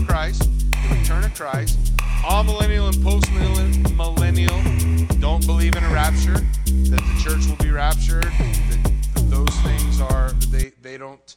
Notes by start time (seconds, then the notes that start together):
0.10 G1, kick, shaker
0.28 shaker
0.41 kick, shaker
0.59 shaker
0.73 finger snap, shaker
0.91 mid tom, shaker
1.04 shaker
1.22 shaker
1.36 shaker
1.53 mid tom, shaker
1.67 D#1, shaker
1.85 shaker
1.99 finger snap, shaker
2.17 shaker
2.29 A#1, shaker
2.48 shaker
2.60 C2, kick, shaker
2.93 shaker
3.10 shaker
3.23 finger snap, kick, shaker
3.41 mid tom
3.55 shaker
3.73 shaker
3.85 kick, shaker
4.04 shaker
4.17 E2, mid tom, shaker
4.35 shaker
4.48 finger snap, kick, shaker
4.66 mid tom, shaker
4.79 shaker
4.97 shaker
5.10 C2, kick, shaker
5.42 shaker
5.60 shaker
5.73 finger snap, kick, shaker
5.90 mid tom
6.04 shaker
6.22 shaker
6.35 kick, shaker
6.54 shaker
6.66 C2, shaker
6.85 shaker
6.98 finger snap, kick, shaker
7.16 shaker
7.28 C2, shaker
7.47 shaker
7.60 F1, kick, shaker
7.92 shaker
8.09 shaker
8.23 finger snap, kick, shaker
8.40 mid tom
8.54 shaker
8.71 shaker
8.85 kick, shaker
9.03 shaker
9.16 A#1, mid tom, shaker
9.34 shaker
9.47 finger snap, kick, shaker
9.65 mid tom, shaker
9.79 shaker
9.97 shaker
10.10 F1, kick, shaker
10.28 shaker
10.42 shaker
10.59 shaker